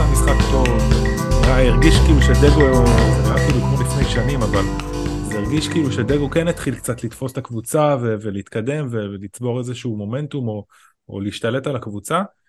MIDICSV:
0, 0, Header, 1, 5, 480
1, 0, Start_track
1, 0, Tempo, 517241
1, 1813, Time_signature, 4, 2, 24, 8
1, 11259, End_track
2, 0, Start_track
2, 0, Title_t, "Analog synth pad"
2, 0, Program_c, 0, 89
2, 0, Note_on_c, 0, 57, 76
2, 0, Note_on_c, 0, 64, 83
2, 0, Note_on_c, 0, 67, 72
2, 0, Note_on_c, 0, 72, 88
2, 1776, Note_off_c, 0, 64, 0
2, 1793, Note_off_c, 0, 57, 0
2, 1795, Note_off_c, 0, 72, 0
2, 1812, Note_on_c, 0, 76, 81
2, 1814, Note_on_c, 0, 71, 71
2, 3696, Note_off_c, 0, 67, 0
2, 3714, Note_off_c, 0, 76, 0
2, 3732, Note_on_c, 0, 55, 83
2, 3734, Note_on_c, 0, 65, 69
2, 3734, Note_on_c, 0, 69, 71
2, 5617, Note_off_c, 0, 71, 0
2, 5633, Note_off_c, 0, 55, 0
2, 5634, Note_off_c, 0, 65, 0
2, 5634, Note_off_c, 0, 69, 0
2, 5655, Note_on_c, 0, 69, 87
2, 5658, Note_on_c, 0, 64, 82
2, 7555, Note_off_c, 0, 69, 0
2, 7556, Note_off_c, 0, 64, 0
2, 11259, End_track
3, 0, Start_track
3, 0, Title_t, "Harp"
3, 0, Program_c, 1, 46
3, 0, Note_on_c, 1, 57, 72
3, 0, Note_on_c, 1, 60, 71
3, 14, Note_on_c, 1, 48, 78
3, 133, Note_on_c, 1, 52, 72
3, 254, Note_on_c, 1, 55, 77
3, 368, Note_off_c, 1, 57, 0
3, 372, Note_on_c, 1, 57, 82
3, 481, Note_off_c, 1, 55, 0
3, 492, Note_on_c, 1, 55, 69
3, 601, Note_off_c, 1, 52, 0
3, 612, Note_on_c, 1, 52, 74
3, 720, Note_off_c, 1, 48, 0
3, 731, Note_on_c, 1, 48, 99
3, 780, Note_off_c, 1, 52, 0
3, 851, Note_on_c, 1, 45, 75
3, 900, Note_off_c, 1, 48, 0
3, 971, Note_on_c, 1, 48, 77
3, 1020, Note_off_c, 1, 45, 0
3, 1091, Note_on_c, 1, 52, 99
3, 1199, Note_off_c, 1, 55, 0
3, 1211, Note_on_c, 1, 55, 72
3, 1328, Note_off_c, 1, 57, 0
3, 1332, Note_on_c, 1, 57, 75
3, 1440, Note_off_c, 1, 55, 0
3, 1451, Note_on_c, 1, 55, 71
3, 1561, Note_off_c, 1, 52, 0
3, 1572, Note_on_c, 1, 52, 80
3, 1680, Note_off_c, 1, 48, 0
3, 1691, Note_on_c, 1, 48, 95
3, 1740, Note_off_c, 1, 52, 0
3, 1811, Note_on_c, 1, 47, 88
3, 1860, Note_off_c, 1, 48, 0
3, 1860, Note_off_c, 1, 55, 0
3, 1867, Note_off_c, 1, 60, 0
3, 1932, Note_on_c, 1, 48, 80
3, 1980, Note_off_c, 1, 47, 0
3, 2050, Note_on_c, 1, 52, 74
3, 2170, Note_on_c, 1, 55, 73
3, 2291, Note_on_c, 1, 59, 89
3, 2400, Note_off_c, 1, 55, 0
3, 2412, Note_on_c, 1, 55, 78
3, 2520, Note_off_c, 1, 52, 0
3, 2531, Note_on_c, 1, 52, 78
3, 2641, Note_off_c, 1, 48, 0
3, 2652, Note_on_c, 1, 48, 104
3, 2700, Note_off_c, 1, 52, 0
3, 2708, Note_off_c, 1, 59, 0
3, 2772, Note_on_c, 1, 47, 83
3, 2820, Note_off_c, 1, 48, 0
3, 2893, Note_on_c, 1, 48, 80
3, 2940, Note_off_c, 1, 47, 0
3, 3013, Note_on_c, 1, 52, 95
3, 3123, Note_off_c, 1, 55, 0
3, 3135, Note_on_c, 1, 55, 77
3, 3254, Note_on_c, 1, 59, 79
3, 3363, Note_off_c, 1, 55, 0
3, 3374, Note_on_c, 1, 55, 74
3, 3483, Note_off_c, 1, 52, 0
3, 3494, Note_on_c, 1, 52, 77
3, 3603, Note_off_c, 1, 48, 0
3, 3614, Note_on_c, 1, 48, 97
3, 3660, Note_off_c, 1, 52, 0
3, 3669, Note_off_c, 1, 59, 0
3, 3734, Note_on_c, 1, 45, 83
3, 3780, Note_off_c, 1, 48, 0
3, 3780, Note_off_c, 1, 55, 0
3, 3854, Note_on_c, 1, 47, 83
3, 3900, Note_off_c, 1, 45, 0
3, 3974, Note_on_c, 1, 50, 74
3, 4020, Note_off_c, 1, 47, 0
3, 4093, Note_on_c, 1, 53, 73
3, 4213, Note_on_c, 1, 55, 84
3, 4320, Note_off_c, 1, 53, 0
3, 4331, Note_on_c, 1, 53, 77
3, 4421, Note_off_c, 1, 57, 0
3, 4443, Note_off_c, 1, 50, 0
3, 4454, Note_on_c, 1, 50, 79
3, 4500, Note_off_c, 1, 53, 0
3, 4500, Note_off_c, 1, 55, 0
3, 4573, Note_on_c, 1, 47, 106
3, 4620, Note_off_c, 1, 50, 0
3, 4694, Note_on_c, 1, 45, 84
3, 4740, Note_off_c, 1, 47, 0
3, 4814, Note_on_c, 1, 47, 77
3, 4860, Note_off_c, 1, 45, 0
3, 4933, Note_on_c, 1, 50, 100
3, 4980, Note_off_c, 1, 47, 0
3, 5052, Note_on_c, 1, 53, 74
3, 5174, Note_on_c, 1, 55, 87
3, 5281, Note_off_c, 1, 53, 0
3, 5292, Note_on_c, 1, 53, 76
3, 5400, Note_off_c, 1, 50, 0
3, 5411, Note_on_c, 1, 50, 74
3, 5460, Note_off_c, 1, 53, 0
3, 5460, Note_off_c, 1, 55, 0
3, 5532, Note_on_c, 1, 47, 100
3, 5580, Note_off_c, 1, 50, 0
3, 5651, Note_on_c, 1, 45, 84
3, 5700, Note_off_c, 1, 47, 0
3, 5772, Note_on_c, 1, 48, 86
3, 5820, Note_off_c, 1, 45, 0
3, 5893, Note_on_c, 1, 52, 79
3, 6014, Note_on_c, 1, 53, 80
3, 6134, Note_on_c, 1, 57, 92
3, 6241, Note_off_c, 1, 53, 0
3, 6252, Note_on_c, 1, 53, 73
3, 6362, Note_off_c, 1, 52, 0
3, 6374, Note_on_c, 1, 52, 78
3, 6482, Note_off_c, 1, 48, 0
3, 6493, Note_on_c, 1, 48, 100
3, 6540, Note_off_c, 1, 52, 0
3, 6540, Note_off_c, 1, 53, 0
3, 6612, Note_on_c, 1, 45, 86
3, 6660, Note_off_c, 1, 48, 0
3, 6734, Note_on_c, 1, 48, 77
3, 6780, Note_off_c, 1, 45, 0
3, 6853, Note_on_c, 1, 52, 108
3, 6972, Note_on_c, 1, 53, 77
3, 7088, Note_off_c, 1, 57, 0
3, 7091, Note_on_c, 1, 57, 85
3, 7201, Note_off_c, 1, 53, 0
3, 7212, Note_on_c, 1, 53, 79
3, 7320, Note_off_c, 1, 52, 0
3, 7331, Note_on_c, 1, 52, 78
3, 7440, Note_off_c, 1, 48, 0
3, 7451, Note_on_c, 1, 48, 100
3, 7500, Note_off_c, 1, 52, 0
3, 7500, Note_off_c, 1, 53, 0
3, 7620, Note_off_c, 1, 48, 0
3, 10180, Note_off_c, 1, 57, 0
3, 11259, End_track
4, 0, Start_track
4, 0, Title_t, "Upright bass"
4, 0, Program_c, 2, 32
4, 0, Note_on_c, 2, 33, 95
4, 1018, Note_off_c, 2, 33, 0
4, 1210, Note_on_c, 2, 28, 82
4, 1809, Note_off_c, 2, 28, 0
4, 1809, Note_on_c, 2, 36, 90
4, 2458, Note_off_c, 2, 36, 0
4, 2530, Note_on_c, 2, 31, 105
4, 2767, Note_off_c, 2, 31, 0
4, 2767, Note_on_c, 2, 36, 92
4, 3657, Note_off_c, 2, 36, 0
4, 3726, Note_on_c, 2, 31, 94
4, 4856, Note_off_c, 2, 31, 0
4, 5052, Note_on_c, 2, 43, 89
4, 5579, Note_off_c, 2, 43, 0
4, 5652, Note_on_c, 2, 29, 97
4, 6299, Note_off_c, 2, 29, 0
4, 6375, Note_on_c, 2, 36, 101
4, 6522, Note_off_c, 2, 36, 0
4, 7086, Note_on_c, 2, 36, 99
4, 7496, Note_off_c, 2, 36, 0
4, 11259, End_track
5, 0, Start_track
5, 0, Title_t, "Drums"
5, 137, Note_on_c, 9, 82, 86
5, 229, Note_off_c, 9, 82, 0
5, 249, Note_on_c, 9, 46, 59
5, 253, Note_on_c, 9, 82, 54
5, 256, Note_on_c, 9, 75, 73
5, 341, Note_off_c, 9, 46, 0
5, 345, Note_off_c, 9, 82, 0
5, 349, Note_off_c, 9, 75, 0
5, 370, Note_on_c, 9, 36, 95
5, 374, Note_on_c, 9, 46, 57
5, 379, Note_on_c, 9, 82, 52
5, 463, Note_off_c, 9, 36, 0
5, 466, Note_off_c, 9, 46, 0
5, 472, Note_off_c, 9, 82, 0
5, 608, Note_on_c, 9, 26, 74
5, 608, Note_on_c, 9, 75, 83
5, 618, Note_on_c, 9, 82, 90
5, 701, Note_off_c, 9, 26, 0
5, 701, Note_off_c, 9, 75, 0
5, 711, Note_off_c, 9, 82, 0
5, 729, Note_on_c, 9, 46, 62
5, 736, Note_on_c, 9, 82, 64
5, 822, Note_off_c, 9, 46, 0
5, 829, Note_off_c, 9, 82, 0
5, 848, Note_on_c, 9, 36, 101
5, 853, Note_on_c, 9, 82, 45
5, 857, Note_on_c, 9, 46, 62
5, 941, Note_off_c, 9, 36, 0
5, 946, Note_off_c, 9, 82, 0
5, 950, Note_off_c, 9, 46, 0
5, 979, Note_on_c, 9, 75, 69
5, 1071, Note_off_c, 9, 75, 0
5, 1088, Note_on_c, 9, 82, 96
5, 1181, Note_off_c, 9, 82, 0
5, 1214, Note_on_c, 9, 46, 62
5, 1219, Note_on_c, 9, 82, 59
5, 1307, Note_off_c, 9, 46, 0
5, 1312, Note_off_c, 9, 82, 0
5, 1329, Note_on_c, 9, 36, 115
5, 1334, Note_on_c, 9, 26, 72
5, 1334, Note_on_c, 9, 46, 56
5, 1339, Note_on_c, 9, 75, 76
5, 1343, Note_on_c, 9, 82, 47
5, 1421, Note_off_c, 9, 36, 0
5, 1426, Note_off_c, 9, 26, 0
5, 1427, Note_off_c, 9, 46, 0
5, 1431, Note_off_c, 9, 75, 0
5, 1436, Note_off_c, 9, 82, 0
5, 1690, Note_on_c, 9, 75, 81
5, 1691, Note_on_c, 9, 46, 64
5, 1695, Note_on_c, 9, 82, 52
5, 1782, Note_off_c, 9, 75, 0
5, 1784, Note_off_c, 9, 46, 0
5, 1788, Note_off_c, 9, 82, 0
5, 1810, Note_on_c, 9, 36, 110
5, 1816, Note_on_c, 9, 82, 46
5, 1818, Note_on_c, 9, 46, 57
5, 1903, Note_off_c, 9, 36, 0
5, 1909, Note_off_c, 9, 82, 0
5, 1911, Note_off_c, 9, 46, 0
5, 2056, Note_on_c, 9, 75, 78
5, 2056, Note_on_c, 9, 82, 76
5, 2149, Note_off_c, 9, 75, 0
5, 2149, Note_off_c, 9, 82, 0
5, 2171, Note_on_c, 9, 46, 65
5, 2171, Note_on_c, 9, 82, 51
5, 2263, Note_off_c, 9, 46, 0
5, 2264, Note_off_c, 9, 82, 0
5, 2291, Note_on_c, 9, 82, 47
5, 2298, Note_on_c, 9, 36, 93
5, 2384, Note_off_c, 9, 82, 0
5, 2391, Note_off_c, 9, 36, 0
5, 2417, Note_on_c, 9, 75, 85
5, 2509, Note_off_c, 9, 75, 0
5, 2541, Note_on_c, 9, 82, 87
5, 2634, Note_off_c, 9, 82, 0
5, 2653, Note_on_c, 9, 82, 57
5, 2654, Note_on_c, 9, 46, 66
5, 2745, Note_off_c, 9, 82, 0
5, 2746, Note_off_c, 9, 46, 0
5, 2767, Note_on_c, 9, 75, 82
5, 2768, Note_on_c, 9, 36, 109
5, 2771, Note_on_c, 9, 82, 49
5, 2772, Note_on_c, 9, 46, 59
5, 2860, Note_off_c, 9, 36, 0
5, 2860, Note_off_c, 9, 75, 0
5, 2864, Note_off_c, 9, 82, 0
5, 2865, Note_off_c, 9, 46, 0
5, 3011, Note_on_c, 9, 82, 83
5, 3104, Note_off_c, 9, 82, 0
5, 3124, Note_on_c, 9, 82, 60
5, 3130, Note_on_c, 9, 75, 84
5, 3136, Note_on_c, 9, 46, 71
5, 3217, Note_off_c, 9, 82, 0
5, 3223, Note_off_c, 9, 75, 0
5, 3228, Note_off_c, 9, 46, 0
5, 3247, Note_on_c, 9, 46, 60
5, 3248, Note_on_c, 9, 26, 80
5, 3251, Note_on_c, 9, 82, 53
5, 3256, Note_on_c, 9, 36, 111
5, 3340, Note_off_c, 9, 26, 0
5, 3340, Note_off_c, 9, 46, 0
5, 3344, Note_off_c, 9, 82, 0
5, 3349, Note_off_c, 9, 36, 0
5, 3489, Note_on_c, 9, 82, 84
5, 3582, Note_off_c, 9, 82, 0
5, 3615, Note_on_c, 9, 82, 53
5, 3618, Note_on_c, 9, 46, 64
5, 3707, Note_off_c, 9, 82, 0
5, 3711, Note_off_c, 9, 46, 0
5, 3727, Note_on_c, 9, 36, 98
5, 3732, Note_on_c, 9, 46, 57
5, 3732, Note_on_c, 9, 82, 51
5, 3820, Note_off_c, 9, 36, 0
5, 3825, Note_off_c, 9, 46, 0
5, 3825, Note_off_c, 9, 82, 0
5, 3855, Note_on_c, 9, 75, 76
5, 3948, Note_off_c, 9, 75, 0
5, 3979, Note_on_c, 9, 82, 84
5, 4072, Note_off_c, 9, 82, 0
5, 4089, Note_on_c, 9, 46, 65
5, 4091, Note_on_c, 9, 82, 52
5, 4182, Note_off_c, 9, 46, 0
5, 4184, Note_off_c, 9, 82, 0
5, 4209, Note_on_c, 9, 75, 85
5, 4216, Note_on_c, 9, 82, 49
5, 4217, Note_on_c, 9, 36, 85
5, 4220, Note_on_c, 9, 46, 67
5, 4302, Note_off_c, 9, 75, 0
5, 4309, Note_off_c, 9, 82, 0
5, 4310, Note_off_c, 9, 36, 0
5, 4312, Note_off_c, 9, 46, 0
5, 4451, Note_on_c, 9, 26, 80
5, 4458, Note_on_c, 9, 82, 81
5, 4515, Note_off_c, 9, 82, 0
5, 4515, Note_on_c, 9, 82, 63
5, 4544, Note_off_c, 9, 26, 0
5, 4573, Note_on_c, 9, 46, 69
5, 4608, Note_off_c, 9, 82, 0
5, 4666, Note_off_c, 9, 46, 0
5, 4690, Note_on_c, 9, 46, 66
5, 4696, Note_on_c, 9, 36, 99
5, 4698, Note_on_c, 9, 82, 49
5, 4783, Note_off_c, 9, 46, 0
5, 4789, Note_off_c, 9, 36, 0
5, 4790, Note_off_c, 9, 82, 0
5, 4931, Note_on_c, 9, 75, 96
5, 4933, Note_on_c, 9, 82, 92
5, 5024, Note_off_c, 9, 75, 0
5, 5025, Note_off_c, 9, 82, 0
5, 5051, Note_on_c, 9, 82, 58
5, 5091, Note_off_c, 9, 82, 0
5, 5091, Note_on_c, 9, 82, 46
5, 5131, Note_off_c, 9, 82, 0
5, 5131, Note_on_c, 9, 82, 36
5, 5169, Note_on_c, 9, 46, 59
5, 5170, Note_on_c, 9, 36, 102
5, 5173, Note_off_c, 9, 46, 0
5, 5173, Note_on_c, 9, 46, 65
5, 5174, Note_on_c, 9, 26, 71
5, 5224, Note_off_c, 9, 82, 0
5, 5262, Note_off_c, 9, 36, 0
5, 5266, Note_off_c, 9, 46, 0
5, 5267, Note_off_c, 9, 26, 0
5, 5286, Note_on_c, 9, 75, 79
5, 5379, Note_off_c, 9, 75, 0
5, 5422, Note_on_c, 9, 82, 75
5, 5514, Note_off_c, 9, 82, 0
5, 5649, Note_on_c, 9, 82, 57
5, 5653, Note_on_c, 9, 36, 109
5, 5654, Note_on_c, 9, 46, 72
5, 5657, Note_off_c, 9, 46, 0
5, 5657, Note_on_c, 9, 46, 61
5, 5657, Note_on_c, 9, 75, 89
5, 5742, Note_off_c, 9, 82, 0
5, 5745, Note_off_c, 9, 36, 0
5, 5750, Note_off_c, 9, 46, 0
5, 5750, Note_off_c, 9, 75, 0
5, 5893, Note_on_c, 9, 82, 95
5, 5986, Note_off_c, 9, 82, 0
5, 6011, Note_on_c, 9, 82, 50
5, 6013, Note_on_c, 9, 75, 68
5, 6014, Note_on_c, 9, 46, 71
5, 6104, Note_off_c, 9, 82, 0
5, 6106, Note_off_c, 9, 75, 0
5, 6107, Note_off_c, 9, 46, 0
5, 6132, Note_on_c, 9, 36, 112
5, 6135, Note_on_c, 9, 46, 54
5, 6137, Note_on_c, 9, 82, 50
5, 6224, Note_off_c, 9, 36, 0
5, 6228, Note_off_c, 9, 46, 0
5, 6230, Note_off_c, 9, 82, 0
5, 6370, Note_on_c, 9, 82, 74
5, 6372, Note_on_c, 9, 75, 76
5, 6462, Note_off_c, 9, 82, 0
5, 6465, Note_off_c, 9, 75, 0
5, 6497, Note_on_c, 9, 46, 79
5, 6499, Note_on_c, 9, 82, 55
5, 6590, Note_off_c, 9, 46, 0
5, 6592, Note_off_c, 9, 82, 0
5, 6610, Note_on_c, 9, 82, 57
5, 6614, Note_on_c, 9, 46, 61
5, 6617, Note_on_c, 9, 36, 118
5, 6703, Note_off_c, 9, 82, 0
5, 6706, Note_off_c, 9, 46, 0
5, 6709, Note_off_c, 9, 36, 0
5, 6737, Note_on_c, 9, 75, 84
5, 6830, Note_off_c, 9, 75, 0
5, 6853, Note_on_c, 9, 82, 84
5, 6946, Note_off_c, 9, 82, 0
5, 6977, Note_on_c, 9, 46, 81
5, 6980, Note_on_c, 9, 82, 63
5, 7070, Note_off_c, 9, 46, 0
5, 7072, Note_off_c, 9, 82, 0
5, 7087, Note_on_c, 9, 36, 100
5, 7088, Note_on_c, 9, 75, 77
5, 7094, Note_on_c, 9, 26, 77
5, 7096, Note_on_c, 9, 82, 50
5, 7097, Note_on_c, 9, 46, 65
5, 7180, Note_off_c, 9, 36, 0
5, 7181, Note_off_c, 9, 75, 0
5, 7187, Note_off_c, 9, 26, 0
5, 7189, Note_off_c, 9, 82, 0
5, 7190, Note_off_c, 9, 46, 0
5, 7339, Note_on_c, 9, 82, 86
5, 7432, Note_off_c, 9, 82, 0
5, 7454, Note_on_c, 9, 75, 83
5, 7455, Note_on_c, 9, 82, 57
5, 7460, Note_on_c, 9, 46, 66
5, 7493, Note_off_c, 9, 82, 0
5, 7493, Note_on_c, 9, 82, 46
5, 7547, Note_off_c, 9, 75, 0
5, 7552, Note_off_c, 9, 46, 0
5, 7576, Note_off_c, 9, 82, 0
5, 7576, Note_on_c, 9, 82, 32
5, 7669, Note_off_c, 9, 82, 0
5, 11259, End_track
0, 0, End_of_file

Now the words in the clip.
היה משחק טוב, נראה, הרגיש כאילו שדגו, זה נראה כאילו כמו לפני שנים, אבל זה הרגיש כאילו שדגו כן התחיל קצת לתפוס את הקבוצה ו- ולהתקדם ולצבור איזשהו מומנטום או, או להשתלט על הקבוצה.